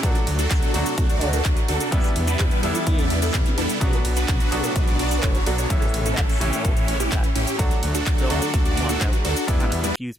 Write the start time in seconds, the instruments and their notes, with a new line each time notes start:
0.02 detuned saw bass D2, grand piano F#3 A3 D4 F#4, kick, closed hi-hat, shaker
0.15 closed hi-hat, shaker
0.27 detuned saw bass D2, open hi-hat, ride
0.39 supersaw synth D4 F#4 A4, closed hi-hat, shaker
0.51 supersaw synth D4 F#4, kick, clap, closed hi-hat, shaker
0.62 closed hi-hat, shaker
0.73 detuned saw bass D2, grand piano F#3 A3 D4 F#4, supersaw synth D4 F#4 A4, open hi-hat, ride
0.86 closed hi-hat, shaker
0.98 detuned saw bass D2, supersaw synth D4 A4, kick, closed hi-hat, shaker
1.09 detuned saw bass D2, supersaw synth D4 F#4 D5, closed hi-hat, shaker
1.21 detuned saw bass D2, open hi-hat, ride
1.33 supersaw synth D4 F#4 A4, closed hi-hat, shaker
1.45 detuned saw bass D2, supersaw synth D4 F#4, kick, clap, closed hi-hat, shaker
1.57 closed hi-hat, shaker
1.68 detuned saw bass D2, supersaw synth D4 F#4 A4, open hi-hat, ride
1.80 closed hi-hat, shaker
1.91 detuned saw bass E2, grand piano G3 B3 D4 E4, supersaw synth G3 B3 D4 E4 B4, kick, closed hi-hat, shaker
2.04 closed hi-hat, shaker
2.16 detuned saw bass E2, open hi-hat, ride
2.28 supersaw synth G3 B3 D4 E4 B4, closed hi-hat, shaker
2.39 detuned saw bass E2, supersaw synth G3 B3 D4 E4, kick, clap, closed hi-hat, shaker
2.51 closed hi-hat, shaker
2.62 detuned saw bass E2, grand piano G3 B3 D4 E4, supersaw synth G3 B3 D4 E4 A4, open hi-hat, ride
2.75 closed hi-hat, shaker
2.87 detuned saw bass E2, supersaw synth G3 D4 E4 B4, kick, closed hi-hat, shaker
2.98 detuned saw bass E2, supersaw synth G3 B3 D4 E4 D5, closed hi-hat, shaker
3.10 detuned saw bass E2, open hi-hat, ride
3.22 supersaw synth G3 B3 D4 E4 A4, closed hi-hat, shaker
3.34 detuned saw bass E2, supersaw synth G3 B3 D4 E4 C#5, kick, clap, closed hi-hat, shaker
3.46 closed hi-hat, shaker
3.58 detuned saw bass E2, supersaw synth G3 B3 D4 E4 A4, open hi-hat, ride
3.69 closed hi-hat, shaker
3.80 detuned saw bass B1, grand piano B2 F#3 B3 D4 F#4, supersaw synth F#4, kick, closed hi-hat, shaker
3.93 closed hi-hat, shaker
4.05 detuned saw bass B1, open hi-hat, ride
4.17 supersaw synth D4 F#4 B4, closed hi-hat, shaker
4.28 detuned saw bass B1, supersaw synth D4 F#4, kick, clap, closed hi-hat, shaker
4.40 closed hi-hat, shaker
4.51 detuned saw bass B1, grand piano B2 F#3 B3 D4 F#4, supersaw synth D4 F#4 A4, open hi-hat, ride
4.64 closed hi-hat, shaker
4.76 detuned saw bass B1, supersaw synth D4, kick, closed hi-hat, shaker
4.88 detuned saw bass B1, supersaw synth D4 F#4 D5, closed hi-hat, shaker
4.99 detuned saw bass B1, supersaw synth D4 F#4 D5, open hi-hat, ride
5.11 supersaw synth D4 F#4 D5, closed hi-hat, shaker
5.23 detuned saw bass F#1, kick, clap, closed hi-hat, shaker
5.35 closed hi-hat, shaker
5.46 detuned saw bass B1, grand piano F#3 B3 D4 F#4, supersaw synth D4 F#4 A4, open hi-hat, ride
5.58 supersaw synth D4 F#4 C#5, closed hi-hat, shaker
5.69 detuned saw bass A1, grand piano A2 E3 A3 C#4 E4, supersaw synth C#4 E4, kick, closed hi-hat, shaker
5.82 closed hi-hat, shaker
5.94 detuned saw bass A1, open hi-hat, ride
6.06 supersaw synth C#4 E4 A4, closed hi-hat, shaker
6.17 detuned saw bass A1, supersaw synth C#4 E4 A4, kick, clap, closed hi-hat, shaker
6.29 closed hi-hat, shaker
6.40 detuned saw bass A1, grand piano A2 E3 A3 C#4 E4, supersaw synth C#4 E4 G4, open hi-hat, ride
6.53 closed hi-hat, shaker
6.65 detuned saw bass A1, supersaw synth C#4 E4 A4, kick, closed hi-hat, shaker
6.76 detuned saw bass A1, supersaw synth C#4 E4 C#5, closed hi-hat, shaker
6.88 detuned saw bass A1, open hi-hat, ride
7.00 supersaw synth C#4 E4 G4, closed hi-hat, shaker
7.12 detuned saw bass A1, supersaw synth C#4 E4 B4, kick, clap, closed hi-hat, shaker
7.24 closed hi-hat, shaker
7.35 detuned saw bass A1, supersaw synth C#4 E4 G4, open hi-hat, ride
7.47 closed hi-hat, shaker
7.58 detuned saw bass D2, grand piano F#3 A3 D4 F#4, supersaw synth D4 F#4 A4, kick, closed hi-hat, shaker
7.71 closed hi-hat, shaker
7.83 detuned saw bass D2, open hi-hat, ride
7.95 supersaw synth D4 F#4 A4, closed hi-hat, shaker
8.06 detuned saw bass D2, supersaw synth D4, kick, clap, closed hi-hat, shaker
8.18 closed hi-hat, shaker
8.29 detuned saw bass D2, grand piano F#3 A3 D4 F#4, supersaw synth D4 F#4 A4, open hi-hat, ride
8.42 closed hi-hat, shaker
8.54 detuned saw bass D2, supersaw synth D4 F#4 A4, kick, closed hi-hat, shaker
8.65 detuned saw bass D2, supersaw synth D4 F#4 D5, closed hi-hat, shaker
8.77 detuned saw bass D2, open hi-hat, ride
8.89 supersaw synth D4 F#4 A4, closed hi-hat, shaker
9.01 supersaw synth D4 F#4 B4, kick, clap, closed hi-hat, shaker
9.13 closed hi-hat, shaker
9.25 detuned saw bass D2, supersaw synth D4 F#4 A4, open hi-hat, ride
9.37 closed hi-hat, shaker
9.47 detuned saw bass E2, grand piano G3 B3 D4 E4, supersaw synth G3 B3 D4 E4 B4, kick, closed hi-hat, shaker
9.60 closed hi-hat, shaker
9.72 detuned saw bass E2, open hi-hat, ride
9.84 supersaw synth G3 B3 D4 E4 B4, closed hi-hat, shaker